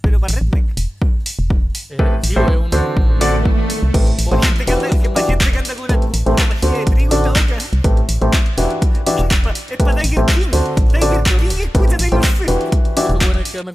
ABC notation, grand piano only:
X:1
M:4/4
L:1/16
Q:1/4=123
K:Ador
V:1 name="Grand piano"
z16 | [A,,CEGAB] z2 [A,,CEGAc] z2 [D,CDFAc]4 [D,CDFAd] z4 z | [A,,CEGAB] z2 [A,,CEGAc] z2 [E,DEFGB]4 [E,DEFGd] z4 z | [A,,CEGAB] z2 [A,,CEGAc] z2 [D,CDFAc]4 [D,CDFAd] z4 z |
[A,,CEGAB] z2 [A,,CEGAc] z2 [E,DEFGB]4 [E,DEFGd] z4 z | [A,,CEGAB] z2 [A,,CEGAc] z2 [D,CDFAc]4 [D,CDFAd] z4 z | [A,,CEGAB] z2 [A,,CEGAc] z2 [E,DEFGB]4 [E,DEFGd] z4 z |]